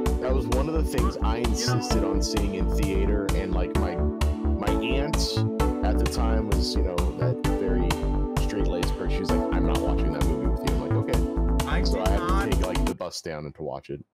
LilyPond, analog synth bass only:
\new Staff \with { instrumentName = "Analog synth bass" } { \clef bass \time 4/4 \key a \mixolydian \tempo 4 = 130 b,,16 r16 b,,16 r16 b,,16 r16 b,,16 r16 b,,16 r16 b,,16 r16 b,,16 r16 b,16 r16 | a,,16 r16 a,,16 r16 a,,16 r16 a,,16 a,,16 r16 a,,16 a,,16 r16 a,,16 r16 a,,16 r16 | d,16 r16 d,16 r16 d,16 r16 d,16 r16 a,,16 r16 a,,16 r16 a,,16 r16 a,16 r16 | b,,16 r16 b,,16 b,,16 r16 b,,16 b,,16 r16 b,,16 r16 b,,16 r16 b,,16 r16 b,16 r16 |
g,,16 r16 g,,16 g,,16 r16 g,,16 g,,16 r16 g,,16 r16 g,,16 r16 g,,16 r16 g,,16 r16 | a,,16 r16 a,,16 a,,16 r16 a,,16 a,,16 r16 a,,16 r16 a,,16 r16 a,,16 r16 a,16 r16 | a,,16 r16 a,,16 a,,16 r16 a,,16 a,,16 r16 a,,16 r16 a,,16 r16 a,,16 r16 g,,16 r16 | }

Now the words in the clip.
that was one of the things I insisted on seeing in theater, and like my my aunt at the time was you know that very straight laced person. She's like, I'm not watching that movie with you. I'm like, okay. I So I had not. to take like the bus down and to watch it.